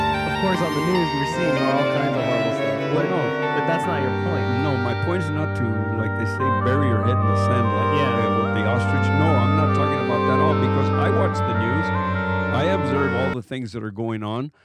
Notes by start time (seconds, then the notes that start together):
Already playing: D2 A#3 D4 G4 A#4 A5
0.14 G5
0.35 A#5
0.50 D#3 A#3 D#4 G4
0.54 D#3 G4 C6
0.94 A#5
1.31 A3 D#4 F4 G4 C5
1.35 C3
1.56 D#5
1.76 D5
1.97 F5
2.12 A3 E4 G4
2.16 C#3 E4 E5
2.58 C#5
2.79 B4
2.95 C4 D4 F#4
3.00 D3 F#4 A#4
3.42 A4
3.79 A#3 D4 G4
3.84 G2 G4 A#4
5.97 A#4
6.36 A#3 D4 G4
6.40 G2 C5
6.61 D5
7.02 D#5
7.22 A#4 D5
7.64 C5
8.05 D5
8.45 F5
8.83 A3 C4 A4
9.28 D#5
9.68 G4 D5
10.11 C5
10.51 D#4 A4
10.93 G4
11.29 A3 D4 A4
11.33 F#2 A4
11.54 A#4
11.95 C5
12.15 A#4
12.56 A4
12.96 F#4 A#4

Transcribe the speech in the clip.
of course, on the news you were seeing all kinds of horrible stuff. Well, but, no. but that's not your point. No, my point is not to, like they say, bury your head in the sand like Yeah. uh, what the ostrich. No, I'm not talking about that at all because I watch the news. I observe all the things that are going on.